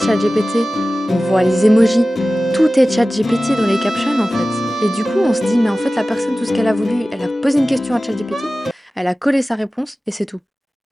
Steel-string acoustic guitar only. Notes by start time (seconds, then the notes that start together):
0.01 C3 E3 G3 D4 E4 C5
0.37 G3 D4 E4 C5
0.73 G3 D4 E4 C5
1.08 C3 F3 G3 C4 F4 C5
1.44 G3 C4 F4 C5
1.79 G3 C4 F4 C5
2.16 C3 F3 G3 C4 F4 C5
2.50 G3 C4 F4 C5
2.86 G3 C4 F4 C5
3.23 A#2 D3 A#3 C4 F4 C5
3.58 A#3 C4 F4 C5
3.95 A#3 C4 F4 C5
4.31 A#2 D3 A#3 C4 F4 C5
4.67 A#3 C4 F4 C5
5.06 A#3 C4 F4 C5
5.41 G3 D4 A4 B4
5.76 D4 A4 B4
6.12 G3 D4 A4
6.16 B4
6.47 G3 D4 A4 B4
6.82 G3 D4 A4 B4
7.19 D4 A4 B4
7.56 C3 E3 G3 C4 E4 C5
7.74 G3 C4 E4 C5
7.92 G3 C4 E4
7.96 C5
8.10 G3 C4 E4 C5
8.65 C3 E3 G3 C4 E4 C5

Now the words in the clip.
ChatGPT, on voit les emojis, tout est ChatGPT dans les captions en fait. Et du coup, on se dit mais en fait la personne tout ce qu'elle a voulu, elle a posé une question à ChatGPT, elle a collé sa réponse et c'est tout.